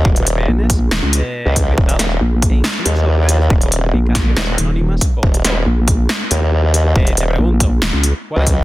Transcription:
0.05 D#1, kick
0.16 closed hi-hat
0.27 closed hi-hat
0.48 A#1
0.70 kick, closed hi-hat
0.91 D#1, snare
1.02 C#2
1.13 closed hi-hat
1.46 C#2
1.56 kick, closed hi-hat
1.78 D#1, kick
1.89 closed hi-hat
1.99 snare, closed hi-hat
2.21 A#1
2.42 kick, closed hi-hat
2.64 snare
2.86 D#2, closed hi-hat
3.29 closed hi-hat
3.50 D#1, kick
3.61 closed hi-hat
3.72 closed hi-hat
3.93 A#1
4.15 kick, snare, closed hi-hat
4.37 D#1, snare
4.58 D#1, closed hi-hat
5.01 kick, closed hi-hat
5.23 D#1, kick
5.34 closed hi-hat
5.45 snare, closed hi-hat
5.66 A#1
5.88 kick, closed hi-hat
6.09 snare
6.31 D#2, closed hi-hat
6.74 closed hi-hat
6.96 D#1, kick
7.07 closed hi-hat
7.17 closed hi-hat
7.39 A#1
7.60 kick, closed hi-hat
7.82 D#1, snare
7.93 C#2
8.03 closed hi-hat
8.36 C#2
8.47 kick, closed hi-hat

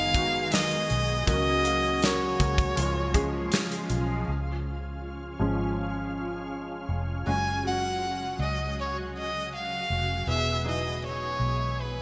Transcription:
Already playing: F#1 D#3 F#3 G#3 B3 D#4 F4 G#4 F5
0.14 G#3 B3 D#4 F#4, kick, closed hi-hat
0.51 D#3 F#3 B3 D#4 G#4 D#5, snare, closed hi-hat
0.71 closed hi-hat
0.89 B1 B3 D#4 G#4, closed hi-hat
1.26 C#2 C#3 F#3 A#3 C#4 F#4 A#4 D#5, kick, closed hi-hat
1.64 F#3 A#3 C#4 F#4 A#4 F5, closed hi-hat
2.02 C#3 F#3 C#4 F#4 A#4 C#5, snare, closed hi-hat
2.40 C#2 C#4 F#4 A#4, kick, closed hi-hat
2.58 kick, closed hi-hat
2.75 C#2 G#2 F3 G#3 C#4 F4 G#4, closed hi-hat
3.14 F3 G#3 C#4 G#4, kick, closed hi-hat
3.52 C#3 G#3 C#4 F4 G#4, snare, closed hi-hat
3.72 closed hi-hat
3.89 B1 C#4 F4 G#4, closed hi-hat
4.27 C#2 C#4 F4 G#4 F5
5.39 G#1 F3 G#3 C#4
6.89 F1
7.26 F#1 C#3 F#3 G#3 C#4 F#4 G#5
7.64 F#3 G#3 C#4 F#4 F#5
8.39 C#2 D#5
8.80 C#5
9.18 D#5
9.55 F5
9.90 F1
10.26 E1 B2 E3 G#3 B3 E4 G#4 E5
10.64 B3 D#4 E4 G#4 D#5
11.07 C#5
11.40 B1
11.81 B4

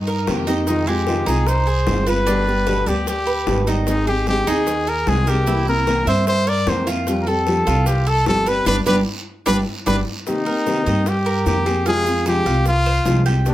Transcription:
Already playing: G2 D#4
0.07 A#4, high bongo, maracas
0.27 F2 C3 D#3 A#3 C4 G4, high bongo, low bongo, short guiro, maracas
0.47 A#3 C4 D#4 G4, high bongo, short guiro, maracas
0.67 C3 D#3 G#3 C4 D#4 F4, high bongo, long guiro, maracas
0.87 G#3 C4 F4 G4, high bongo, maracas
1.07 C3 D#3 G#3 C4 F4, high bongo, short guiro, maracas
1.26 C2 G#3 C4 D#4 F4 G#4, high bongo, short guiro, maracas
1.47 C5, muted nylon-string guitar stroke, high bongo, long guiro, maracas
1.67 G#4, maracas
1.87 G1 C3 D#3 G#3 C4 F4, high bongo, low bongo, short guiro, maracas
2.07 G#3 C4 F4 B4, high bongo, short guiro, maracas
2.27 B2 D3 G3 B3 D4 G4, high bongo, long guiro, maracas
2.47 G3 B3 G4, maracas
2.67 B2 D3 G3 B3 G4 B4, high bongo, short guiro, maracas
2.86 D2 G3 B3 G4 D5, high bongo, short guiro, maracas
3.07 G4, muted nylon-string guitar stroke, high bongo, long guiro, maracas
3.27 B4, high bongo, maracas
3.46 G#1 B2 D3 G3 B3 G4, high bongo, low bongo, short guiro, maracas
3.67 G3 B3 D#4 G4, high bongo, short guiro, maracas
3.87 D#3 G#3 C4 D#4 G#4, high bongo, long guiro, maracas
4.06 C4 D#4 G4 G#4, high bongo, maracas
4.27 D#3 G#3 C4 D#4 G4 G#4, high bongo, short guiro, maracas
4.46 D#2 C4 D#4 G#4, high bongo, short guiro, maracas
4.66 muted nylon-string guitar stroke, high bongo, long guiro, maracas
4.87 G#4 A#4, maracas
5.06 C2 D#3 G#3 C4 D#4 G#4, high bongo, low bongo, short guiro, maracas
5.26 C4 D#4 G4 G#4 A#4, high bongo, short guiro, maracas
5.46 C3 E3 A#3 C4 E4, high bongo, long guiro, maracas
5.67 A#3 C4 A#4, maracas
5.86 C3 E3 A#3 C4 E4 A#4, high bongo, short guiro, maracas
6.06 G2 A#3 C4 E4 C5 E5, high bongo, short guiro, maracas
6.27 C5, muted nylon-string guitar stroke, high bongo, long guiro, maracas
6.47 A#4 D5, high bongo, maracas
6.66 F2 C3 E3 A#3 C4 E4 C5, high bongo, low bongo, short guiro, maracas
6.87 A#3 C4 E4 F4, high bongo, short guiro, maracas
7.07 F3 G3 C4 G4, high bongo, long guiro, maracas
7.21 A#4
7.27 G3 C4 G4 A4, high bongo, maracas
7.47 F3 G3 C4 G4, high bongo, short guiro, maracas
7.66 C2 G3 C4 F4 G4, high bongo, short guiro, maracas
7.86 G4, muted nylon-string guitar stroke, high bongo, long guiro, maracas
8.07 A4, maracas
8.26 G1 F3 G3 C4 G4 A4, high bongo, low bongo, short guiro, maracas
8.46 G3 C4 G4 B4, high bongo, short guiro, maracas
8.66 G1 G3 B3 D4 G4 B4, low bongo, long guiro, maracas
8.86 G1 G3 B3 D4 G4 B4, low bongo, long guiro, maracas
9.46 G1 G3 B3 D4 G4 B4, low bongo, long guiro, maracas
9.86 G1 G3 B3 D4 G4 B4, low bongo, long guiro, maracas
10.27 C3 D#3 A#3 C4 D#4 G4, high bongo, long guiro, maracas
10.46 A#3 C4 G4 A#4, high bongo
10.66 C3 D#3 A#3 C4 G4, high bongo, short guiro, maracas
10.86 G2 A#3 C4 G4 D#5, high bongo, short guiro, maracas
11.06 G4, muted nylon-string guitar stroke, high bongo, long guiro, maracas
11.26 A#4
11.46 F2 C3 D#3 A#3 C4 G4, high bongo, low bongo, short guiro, maracas
11.66 A#3 C4 G4 G#4, high bongo, short guiro, maracas
11.86 C3 F3 G#3 C4 F4 G#4, high bongo, long guiro, maracas
12.06 G#3 C4 F4, high bongo, maracas
12.26 C3 F3 G#3 C4 F4 G4 G#4, high bongo, short guiro, maracas
12.45 C2 G#3 C4 F4 F5, high bongo, short guiro, maracas
12.66 F4, muted nylon-string guitar stroke, high bongo, long guiro, maracas
12.86 C5
13.05 C2 C3 F3 G#3 C4 F4, high bongo, low bongo, short guiro, maracas
13.26 G#3 C4 F4 G4, high bongo, short guiro, maracas
13.45 C3 D#3 A#3 C4 D#4 G4, high bongo, long guiro, maracas

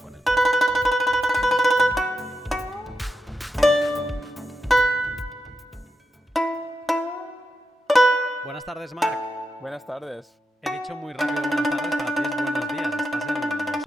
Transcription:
Already playing: A2 D5
0.27 B4
0.37 B4
0.45 B4
0.53 B4
0.61 B4
0.75 B4
0.85 B4
0.92 B4
1.00 B4
1.07 B4
1.13 B4
1.23 B4
1.29 B4
1.34 B4
1.43 B4
1.51 B4
1.59 B4
1.64 B4
1.70 B4
1.80 B4
1.97 F#4
2.51 F#4
2.84 A4
3.58 D3
3.63 D5
4.71 B4
6.36 E4
6.89 E4
7.07 F4
7.18 F#4
7.90 D5
7.95 B4
9.02 A2 A4
10.66 F#4
11.19 D3 D4
11.28 D4
11.36 D4
11.44 D4
11.52 D4
11.57 D4
11.65 D4
11.72 D4
11.78 D4
11.84 D4
11.92 D4
11.99 D4
12.07 D4
12.16 D4
12.24 D4
12.32 D4
12.38 D4
12.47 D4
12.55 D4
12.62 D4
12.69 D4
12.78 D4
12.84 D4
12.92 D4
12.99 D4
13.05 D4
13.13 D4
13.21 D4
13.28 D4
13.35 D4
13.42 D4
13.51 D4
13.59 D4
13.67 D4
13.74 D4

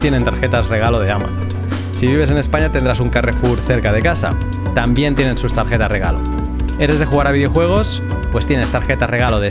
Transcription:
Already playing: B1 B2 B3 F#4
0.00 A4
0.21 F#3 D4 B4, closed hi-hat
0.42 F#2
0.56 kick
0.64 D5, closed hi-hat
0.86 kick
1.07 closed hi-hat
1.20 F#3 D4 B4, kick, cross-stick, closed hi-hat
1.29 F#2
1.42 cross-stick
1.50 cross-stick, open hi-hat
1.63 cross-stick
1.72 snare, clap
1.93 closed hi-hat
2.07 F#3 D4 B4, snare
2.15 D2
2.28 kick
2.37 kick, closed hi-hat
2.58 B1 D4 A4, kick
2.80 closed hi-hat
2.93 kick, cross-stick, closed hi-hat
3.02 B1
3.15 cross-stick
3.23 B4, cross-stick, open hi-hat
3.36 cross-stick
3.45 D5, snare, clap
3.66 F#3 D4 B4, closed hi-hat
3.88 F#2 C#5
4.01 kick
4.09 closed hi-hat
4.31 B4, kick
4.53 closed hi-hat
4.66 F#3 D4 B4, kick, cross-stick, closed hi-hat
4.74 F#1 B4
4.87 cross-stick
4.96 cross-stick, open hi-hat
5.09 cross-stick
5.18 snare, clap
5.39 closed hi-hat
5.52 snare
5.74 kick
5.82 kick, closed hi-hat
6.04 B1 A4, kick
6.25 closed hi-hat
6.38 kick, cross-stick, closed hi-hat
6.47 B1
6.60 cross-stick
6.68 B4, cross-stick, open hi-hat
6.82 cross-stick
6.90 C#5, snare, clap
7.12 F#3 D4 B4, closed hi-hat
7.33 F#2
7.46 kick
7.54 B4, closed hi-hat
7.76 kick
7.98 closed hi-hat
8.11 F#3 D4 B4, kick, cross-stick, closed hi-hat
8.19 C#2
8.33 cross-stick
8.41 cross-stick, open hi-hat
8.54 cross-stick
8.63 snare, clap
8.84 closed hi-hat
9.19 kick
9.27 D2, kick, clap, closed hi-hat

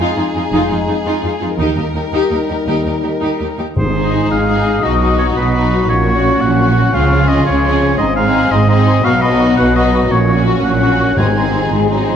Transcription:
Already playing: G#3 D#4 G#4
0.00 D#4 F4
0.16 F2 D#4 F4
0.34 F2 D#4 F4
0.52 F1 F2 D#4 F4
0.70 F2 D#4 F4
0.87 F2 D#4 F4
1.05 F2 D#4 F4
1.23 F2 D#4 F4
1.41 F2 D#4 F4
1.59 D#2 G3 D#4 G4 A#4
1.77 D#2 D#4 G4
1.94 D#2 D#4 G4
2.12 D#2 D#4 G4
2.31 D#2 D#4 G4
2.49 D#2 D#4 G4
2.67 D#2 D#4 G4
2.85 D#2 D#4 G4
3.03 D#2 D#4 G4
3.21 D#2 D#4 G4
3.40 D#2 D#4 G4
3.58 D#2 D#4 G4
3.76 G#1 G#2 G#3 D#4 G#4 C5 D#6
3.95 D#4 G#4
4.29 G#1 G#2 F5
4.47 D#4 G#4
4.83 B1 B2 F#3 D#4 F#4 D#5
4.99 D#4 F#4
5.19 C#5
5.36 B1 B2 F#3 D#4 B4
5.54 D#4 F#4
5.88 A#1 A#2 F#3 C#4 C#5 C#6
6.06 C#4 F#4
6.41 A#1 A#2 F#3 C#4 F#5
6.59 C#4 F#4
6.93 C#2 C#3 F3 C#4 F4 G#4 F5
7.11 C#4 F4 G#4
7.28 D#5
7.46 C#2 C#3 F3 C#4 C#5
7.63 C#4 F4 G#4
7.97 G#1 G#2 G#3 C4 D#4 D#5 C6
8.16 C4 D#4 G#4 F5 C6
8.33 D#4 C6
8.51 G#1 G#2 G#3 C4 D#4 D#5 C6
8.68 C4 D#4 G#4 D#5 C6
8.86 D#4 C6
9.02 B1 B2 F#3 B3 D#4 F#4 F5 B5
9.21 B3 D#4 F#4 D#5 B5
9.38 F#4 B5
9.56 B1 B2 F#3 B3 F#4 F#5 B5
9.74 B3 D#4 F#4 D#5 B5
9.92 F#4 B5
10.10 A#1 A#2 F#3 C#4 F#4 C#5 C#6
10.27 C#4 F#4 C#6
10.46 F#4 C#6
10.63 A#1 A#2 F#3 C#4 F#4 F#5 C#6
10.81 C#4 F#4 C#6
11.00 F#4 C#6
11.16 G#1 G#2 D#3 C4 D#4 G#4 G#5 C6
11.36 C4 D#4 G#4 C6
11.53 D#4 C6
11.71 G#1 G#2 G#3 D#4 C6
11.89 F#3 C4 D#4 G#4 C6
12.08 F3 D#4 C6

